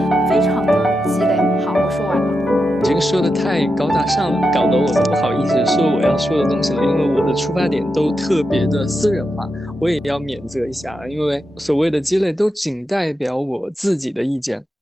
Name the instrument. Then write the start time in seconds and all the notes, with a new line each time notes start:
upright piano
Already playing: D2 F#3 A3 D4 G5
0.11 F#5
0.30 F#3 A3 D4 E5
0.68 A2 D5
0.85 F#5
1.05 F#3 A3 D4
1.21 E5
1.38 F#3 A3 D4 F#5
1.75 D2 D5
2.10 G3 A3 C#4 C#5
2.47 G3 A3 C#4 B4
2.82 D2 A4
3.20 G3 A3 C#4
3.56 G3 A3 C#4
3.90 D2 A5
4.08 G5
4.27 F#3 A3 D4
4.43 F#5
4.60 F#3 A3 D4 E5
4.96 A2 D5
5.13 F#5
5.33 F#3 A3 D4
5.49 E5
5.67 F#3 A3 D4 F#5
6.03 D2 D5
6.39 G3 A3 C#4 C#5
6.78 G3 A3 C#4 B4
7.17 D2 A4
7.59 G3 A3 C#4
8.04 G3 A3 C#4
8.50 D1 A1 F#3 A3 D4 F#4 D5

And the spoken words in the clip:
非常的积累。好，我说完了。你这个说的太高大上了，搞得我都不好意思说我要说的东西了，因为我的出发点都特别的私人化。我也要免责一下，因为所谓的积累都仅代表我自己的意见，